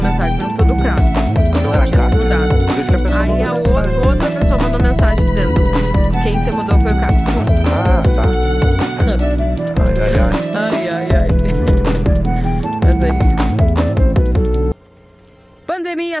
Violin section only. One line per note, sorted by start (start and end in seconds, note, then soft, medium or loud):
0.02 0.20 A5 medium
0.21 0.39 G5 loud
0.78 0.97 F#5 medium
0.98 1.34 E5 medium
1.36 1.90 G5 medium
1.93 3.04 F#5 loud
3.08 3.26 E5 medium
3.27 3.45 D5 medium
3.84 4.02 C5 medium
4.03 4.21 D5 medium
4.22 4.95 E5 medium
4.99 6.09 B5 loud
6.13 6.32 A5 medium
6.33 6.51 G5 medium
6.90 7.08 F#5 medium
7.09 7.45 E5 medium
7.47 8.01 G5 medium
8.04 9.15 F#5 loud
9.19 9.37 E5 medium
9.38 9.57 D5 medium
9.96 10.14 C5 medium
10.15 10.33 D5 medium
10.34 11.06 E5 medium